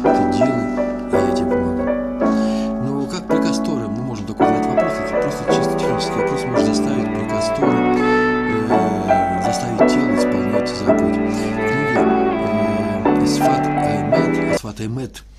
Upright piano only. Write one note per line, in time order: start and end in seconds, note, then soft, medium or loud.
0.04 1.09 B1 medium
0.04 1.09 B2 soft
0.04 0.69 G3 medium
0.04 0.69 D4 medium
0.04 0.70 E4 medium
0.04 0.70 B4 medium
0.04 0.39 E5 medium
0.04 0.39 G5 medium
0.41 0.74 E5 medium
0.77 1.14 D5 medium
1.13 2.17 B1 soft
1.13 2.17 B2 soft
1.13 1.78 G3 medium
1.13 1.78 B3 soft
1.13 1.78 E4 soft
1.13 2.18 G4 medium
1.13 1.49 B4 medium
1.13 1.51 C#5 medium
1.51 1.80 B4 medium
1.79 1.86 C#5 medium
1.87 2.23 D5 medium
2.20 4.36 A1 soft
2.20 4.35 A2 soft
2.20 2.86 A3 medium
2.20 2.86 C#4 medium
2.20 2.24 E4 soft
2.20 2.23 C#5 medium
2.25 3.28 E4 soft
2.25 3.65 C#5 medium
3.29 3.96 A3 medium
3.29 3.96 C#4 medium
3.29 3.96 E4 medium
3.29 3.96 B4 medium
4.39 5.45 D2 soft
4.39 5.44 D3 soft
4.39 5.05 F#3 medium
4.39 5.05 D4 medium
4.39 5.05 E4 medium
4.39 5.06 A4 medium
4.39 4.78 F#5 medium
4.44 4.76 D5 medium
4.77 5.12 C#5 medium
4.77 5.10 E5 medium
5.13 5.48 B4 medium
5.13 5.50 D5 medium
5.48 6.52 E2 medium
5.48 6.52 E3 soft
5.48 6.13 G3 medium
5.48 6.14 E4 soft
5.48 5.84 G4 medium
5.48 5.81 B4 medium
5.48 5.82 C#5 medium
5.48 6.13 F#5 soft
5.83 6.17 B4 medium
5.87 6.19 G4 medium
6.19 6.55 G4 soft
6.19 6.56 B4 medium
6.54 7.60 A1 soft
6.54 7.60 A2 soft
6.54 7.20 G3 medium
6.54 7.21 D4 medium
6.54 7.21 E4 medium
6.54 7.21 A4 medium
6.54 7.59 D5 medium
7.62 8.67 B1 medium
7.62 8.67 B2 medium
7.62 8.28 F#3 medium
7.62 8.28 B3 medium
7.62 8.28 D4 medium
7.62 8.28 A4 medium
8.70 9.74 F#1 soft
8.70 9.74 F#2 soft
8.70 9.35 F#3 medium
8.70 9.35 C#4 medium
8.70 9.36 E4 medium
8.70 9.36 A4 medium
8.70 9.09 A5 medium
8.74 9.06 F#5 medium
9.08 9.42 E5 medium
9.08 9.45 G5 medium
9.44 9.78 D5 medium
9.44 9.81 F#5 medium
9.78 10.83 B1 medium
9.78 10.83 B2 medium
9.78 10.44 F#3 medium
9.78 10.43 B3 medium
9.78 10.44 D4 medium
9.78 10.44 A4 medium
9.78 10.08 B4 medium
9.78 10.10 E5 medium
10.08 10.15 C#5 medium
10.17 10.50 B4 medium
10.17 10.52 D5 medium
10.53 10.86 B4 soft
10.53 10.89 D5 medium
10.86 11.91 A1 soft
10.86 11.92 A2 medium
10.86 11.52 G3 medium
10.86 11.52 D4 medium
10.86 11.52 E4 medium
10.86 10.90 A4 medium
10.86 11.93 E5 medium
10.91 11.94 A4 medium
11.96 13.01 A1 medium
11.96 13.01 A2 medium
11.96 12.61 G3 medium
11.96 12.61 C#4 medium
11.96 12.62 E4 medium
11.96 12.62 A4 medium
13.05 14.11 D2 medium
13.05 14.11 D3 medium
13.05 13.71 F#3 medium
13.05 13.71 B3 medium
13.05 13.71 D4 medium
13.05 13.71 A4 medium
13.05 13.40 F#5 medium
13.05 13.43 A5 medium
13.41 13.79 G5 medium
13.45 13.77 E5 medium
13.77 14.15 F#5 medium
13.81 14.14 D5 soft
14.12 14.57 E2 medium
14.12 14.57 E3 medium
14.12 14.57 G3 medium
14.12 14.57 D4 medium
14.12 14.57 E4 soft
14.12 14.52 B4 medium
14.12 14.47 E5 medium
14.50 14.57 B4 soft
14.50 14.57 D5 medium